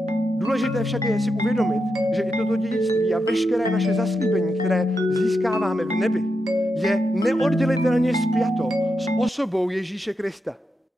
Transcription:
0, 0, Header, 1, 2, 480
1, 0, Start_track
1, 0, Key_signature, 3, "major"
1, 0, Tempo, 374532
1, 1801, Time_signature, 12, 3, 24, 8
1, 11901, End_track
2, 0, Start_track
2, 0, Title_t, "Marimba"
2, 0, Program_c, 0, 12
2, 109, Note_on_c, 0, 57, 73
2, 353, Note_off_c, 0, 57, 0
2, 579, Note_on_c, 0, 61, 62
2, 814, Note_on_c, 0, 49, 75
2, 1306, Note_on_c, 0, 56, 74
2, 1307, Note_off_c, 0, 49, 0
2, 1310, Note_off_c, 0, 61, 0
2, 1792, Note_on_c, 0, 57, 86
2, 1793, Note_off_c, 0, 56, 0
2, 2021, Note_on_c, 0, 78, 61
2, 2277, Note_off_c, 0, 57, 0
2, 2505, Note_on_c, 0, 73, 82
2, 2751, Note_off_c, 0, 78, 0
2, 2991, Note_on_c, 0, 57, 80
2, 2993, Note_off_c, 0, 73, 0
2, 3476, Note_off_c, 0, 57, 0
2, 3480, Note_on_c, 0, 69, 65
2, 3697, Note_off_c, 0, 69, 0
2, 3712, Note_on_c, 0, 69, 74
2, 4196, Note_off_c, 0, 69, 0
2, 4198, Note_on_c, 0, 64, 79
2, 4679, Note_off_c, 0, 64, 0
2, 4684, Note_on_c, 0, 54, 95
2, 4930, Note_on_c, 0, 74, 69
2, 5162, Note_off_c, 0, 54, 0
2, 5402, Note_on_c, 0, 69, 75
2, 5645, Note_off_c, 0, 74, 0
2, 5880, Note_off_c, 0, 69, 0
2, 5893, Note_on_c, 0, 54, 78
2, 6366, Note_off_c, 0, 54, 0
2, 6372, Note_on_c, 0, 66, 68
2, 6598, Note_off_c, 0, 66, 0
2, 6613, Note_on_c, 0, 66, 75
2, 7086, Note_off_c, 0, 66, 0
2, 7087, Note_on_c, 0, 61, 81
2, 7563, Note_off_c, 0, 61, 0
2, 7566, Note_on_c, 0, 57, 93
2, 8042, Note_off_c, 0, 57, 0
2, 8287, Note_on_c, 0, 73, 83
2, 8762, Note_off_c, 0, 73, 0
2, 8769, Note_on_c, 0, 57, 84
2, 9003, Note_off_c, 0, 57, 0
2, 9255, Note_on_c, 0, 64, 72
2, 9482, Note_on_c, 0, 52, 80
2, 9955, Note_on_c, 0, 59, 81
2, 9959, Note_off_c, 0, 52, 0
2, 9965, Note_off_c, 0, 64, 0
2, 10435, Note_off_c, 0, 59, 0
2, 10437, Note_on_c, 0, 57, 92
2, 10672, Note_on_c, 0, 78, 66
2, 10915, Note_off_c, 0, 57, 0
2, 11159, Note_on_c, 0, 73, 84
2, 11393, Note_off_c, 0, 78, 0
2, 11627, Note_on_c, 0, 57, 88
2, 11636, Note_off_c, 0, 73, 0
2, 11870, Note_off_c, 0, 57, 0
2, 11901, End_track
0, 0, End_of_file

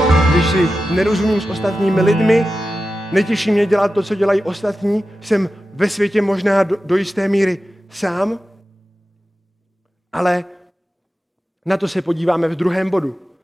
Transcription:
0, 0, Header, 1, 4, 480
1, 0, Start_track
1, 0, Tempo, 357995
1, 138, Time_signature, 7, 2, 24, 8
1, 15076, End_track
2, 0, Start_track
2, 0, Title_t, "Sitar"
2, 0, Program_c, 0, 104
2, 0, Note_on_c, 0, 59, 103
2, 25, Note_on_c, 0, 69, 41
2, 140, Note_off_c, 0, 59, 0
2, 141, Note_on_c, 0, 57, 82
2, 248, Note_off_c, 0, 69, 0
2, 4935, Note_off_c, 0, 57, 0
2, 15076, End_track
3, 0, Start_track
3, 0, Title_t, "Tanpura"
3, 0, Program_c, 1, 104
3, 0, Note_on_c, 1, 45, 69
3, 0, Note_on_c, 1, 52, 74
3, 0, Note_on_c, 1, 57, 66
3, 35, Note_off_c, 1, 57, 0
3, 35, Note_on_c, 1, 57, 65
3, 149, Note_off_c, 1, 52, 0
3, 149, Note_on_c, 1, 52, 62
3, 757, Note_off_c, 1, 57, 0
3, 757, Note_on_c, 1, 57, 66
3, 1360, Note_off_c, 1, 57, 0
3, 1360, Note_on_c, 1, 57, 69
3, 1965, Note_off_c, 1, 45, 0
3, 1970, Note_on_c, 1, 45, 69
3, 2577, Note_off_c, 1, 52, 0
3, 2577, Note_on_c, 1, 52, 66
3, 3189, Note_off_c, 1, 57, 0
3, 3189, Note_on_c, 1, 57, 67
3, 11371, Note_off_c, 1, 57, 0
3, 11557, Note_off_c, 1, 45, 0
3, 12164, Note_off_c, 1, 52, 0
3, 15076, End_track
4, 0, Start_track
4, 0, Title_t, "Tabla"
4, 126, Note_on_c, 9, 60, 120
4, 126, Note_on_c, 9, 64, 110
4, 260, Note_off_c, 9, 60, 0
4, 260, Note_off_c, 9, 64, 0
4, 15076, End_track
0, 0, End_of_file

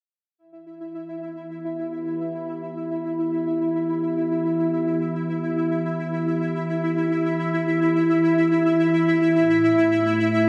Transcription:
0, 0, Header, 1, 3, 480
1, 0, Start_track
1, 0, Key_signature, 1, "minor"
1, 0, Tempo, 500000
1, 10061, End_track
2, 0, Start_track
2, 0, Title_t, "Synth texture"
2, 0, Program_c, 0, 99
2, 366, Note_on_c, 0, 64, 80
2, 368, Note_on_c, 0, 76, 84
2, 10061, Note_off_c, 0, 64, 0
2, 10061, Note_off_c, 0, 76, 0
2, 10061, End_track
3, 0, Start_track
3, 0, Title_t, "Analog synth pad"
3, 0, Program_c, 1, 89
3, 371, Note_on_c, 1, 52, 64
3, 850, Note_on_c, 1, 59, 81
3, 997, Note_on_c, 1, 83, 74
3, 1007, Note_on_c, 1, 67, 69
3, 1600, Note_on_c, 1, 76, 84
3, 8983, Note_off_c, 1, 52, 0
3, 8983, Note_on_c, 1, 45, 74
3, 9216, Note_on_c, 1, 64, 74
3, 9345, Note_on_c, 1, 57, 86
3, 9864, Note_off_c, 1, 59, 0
3, 10061, Note_off_c, 1, 45, 0
3, 10061, Note_off_c, 1, 57, 0
3, 10061, Note_off_c, 1, 64, 0
3, 10061, Note_off_c, 1, 67, 0
3, 10061, Note_off_c, 1, 76, 0
3, 10061, Note_off_c, 1, 83, 0
3, 10061, End_track
0, 0, End_of_file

